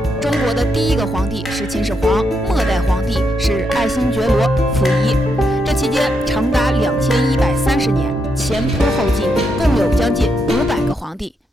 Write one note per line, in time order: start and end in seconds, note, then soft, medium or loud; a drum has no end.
0.00 2.01 A2 medium
0.00 2.02 A4 medium
0.00 0.21 C#5 medium
0.04 0.61 E4 medium
0.04 kick medium
0.04 shaker medium
0.18 1.71 A1 loud
0.18 0.33 D5 medium
0.32 0.89 C#4 medium
0.32 0.78 C#5 medium
0.32 finger snap loud
0.32 shaker medium
0.61 1.18 E4 medium
0.61 kick medium
0.61 shaker soft
0.76 0.88 A4 medium
0.89 1.45 C#4 soft
0.89 1.42 A4 medium
0.89 kick medium
0.89 shaker medium
1.17 1.74 E4 medium
1.17 kick medium
1.17 shaker soft
1.34 shaker soft
1.46 2.59 C#4 medium
1.46 finger snap loud
1.46 shaker medium
1.74 1.98 G1 medium
1.74 2.30 E4 medium
1.74 shaker soft
1.91 shaker soft
2.02 2.26 A1 medium
2.02 4.28 A2 medium
2.02 2.61 A4 medium
2.02 4.29 A4 medium
2.02 kick medium
2.02 shaker medium
2.31 2.88 E4 medium
2.31 shaker medium
2.46 3.69 A1 loud
2.46 shaker soft
2.57 3.15 C#4 medium
2.57 3.14 C#5 medium
2.57 finger snap loud
2.57 shaker medium
2.88 3.44 E4 medium
2.88 kick medium
2.88 shaker soft
3.03 shaker soft
3.16 3.72 C#4 medium
3.16 3.68 C#5 medium
3.16 kick medium
3.16 shaker medium
3.43 4.01 E4 medium
3.43 kick medium
3.43 shaker soft
3.59 finger snap soft
3.69 3.96 G1 medium
3.69 4.35 C#4 medium
3.69 4.29 C#5 medium
3.69 finger snap loud
3.69 shaker medium
4.00 4.24 A#1 medium
4.00 4.58 E4 medium
4.00 shaker soft
4.16 shaker soft
4.26 4.52 C2 medium
4.26 6.53 C3 medium
4.26 4.81 C5 medium
4.26 6.54 C5 medium
4.26 kick medium
4.26 shaker medium
4.57 5.12 E4 medium
4.57 kick medium
4.57 shaker medium
4.72 6.23 C2 medium
4.72 shaker soft
4.83 5.41 D4 medium
4.83 5.25 C5 medium
4.83 finger snap loud
4.83 shaker medium
5.13 5.70 E4 medium
5.13 kick medium
5.13 shaker medium
5.26 5.31 A4 medium
5.38 5.98 D4 medium
5.38 5.85 G4 medium
5.38 kick medium
5.38 shaker medium
5.69 6.25 E4 soft
5.69 kick medium
5.69 shaker soft
5.83 5.97 A4 medium
5.83 finger snap soft
5.83 shaker soft
5.95 7.10 D4 medium
5.95 6.55 C5 medium
5.95 finger snap loud
5.95 shaker medium
6.26 6.49 A#1 medium
6.26 6.82 E4 medium
6.26 shaker soft
6.42 shaker soft
6.53 6.78 C2 medium
6.53 8.80 C3 medium
6.53 8.80 C5 medium
6.53 6.80 D5 medium
6.53 kick medium
6.53 shaker medium
6.82 7.38 E4 medium
6.82 6.98 D5 medium
6.82 shaker medium
6.97 7.64 C2 medium
6.97 7.11 C5 medium
7.10 7.67 D4 medium
7.10 7.37 A#4 medium
7.10 finger snap loud
7.10 shaker medium
7.38 7.95 E4 medium
7.38 7.68 C5 medium
7.38 kick medium
7.38 shaker soft
7.54 shaker soft
7.66 8.24 D4 medium
7.66 8.47 G4 medium
7.66 kick medium
7.83 7.94 C3 medium
7.96 8.08 C2 medium
7.96 8.51 E4 medium
8.11 8.22 D2 medium
8.24 8.47 C2 medium
8.24 9.64 D4 medium
8.39 snare medium
8.52 8.65 F1 medium
8.52 8.86 E4 medium
8.52 snare medium
8.67 snare medium
8.80 9.61 G1 medium
8.80 10.94 D3 medium
8.80 10.94 G3 medium
8.80 10.94 A#3 medium
8.80 10.94 F4 medium
8.80 9.35 A#4 medium
8.80 9.20 D5 medium
8.80 kick medium
8.80 crash medium
9.08 9.92 F4 medium
9.08 kick medium
9.08 shaker medium
9.22 9.35 C5 medium
9.22 shaker soft
9.36 9.81 A#4 medium
9.36 10.20 A#4 medium
9.36 snare loud
9.36 shaker medium
9.65 9.88 A#1 loud
9.65 10.77 D4 medium
9.65 kick loud
9.65 shaker medium
9.79 10.73 D5 medium
9.79 shaker medium
9.92 10.16 D2 medium
9.92 10.48 F4 medium
9.92 kick medium
9.92 shaker medium
10.20 10.67 A#1 medium
10.20 10.94 A#4 medium
10.20 kick medium
10.20 shaker medium
10.37 shaker soft
10.48 10.94 F4 medium
10.48 snare loud
10.48 shaker medium
10.77 10.94 F1 medium
10.77 10.94 D4 medium
10.77 shaker medium